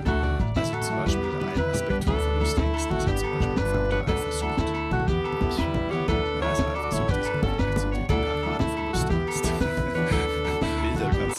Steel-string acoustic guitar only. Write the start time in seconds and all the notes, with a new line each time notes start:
0.05 F#3 A3 E4
0.39 F#3 A3, muted steel-string acoustic guitar stroke
0.89 F#3 A3 E4
1.07 G3 B3 E4
1.40 G3 B3 E4
1.89 G3 B3
2.06 F#3 A3 E4
2.40 F#3 A3 E4
2.90 F#3 A3 E4
3.07 B3 D4 G4
3.40 B3 D4 G4
3.91 B3 D4 G4
4.07 F#3 A3 F#4, muted steel-string acoustic guitar stroke
4.41 F#3 A3 E4 F#4
4.91 F#3 A3 E4 F#4
5.08 E3 B3 G4, muted steel-string acoustic guitar stroke
5.42 B3 E4 G4, muted steel-string acoustic guitar stroke
5.91 E3 B3 E4 G4
6.09 E3 A3 E4 F#4
6.42 E3 A3 E4 F#4
6.93 E3 A3 E4 F#4
7.10 B3 D4 G4
7.42 B3 D4 G4
7.93 B3 D4 G4
8.10 F#3 A3 E4 F#4
8.44 F#3 A3 E4 F#4
8.94 F#3 A3 E4 F#4
9.11 E3 E4 G4, muted steel-string acoustic guitar stroke
9.44 E3 B3 E4 G4
9.95 E3 B3 E4 G4
10.12 F#3 A3 E4 F#4
10.46 F#3 A3 E4 F#4
10.96 F#3 A3 E4 F#4
11.12 B3 D4 G4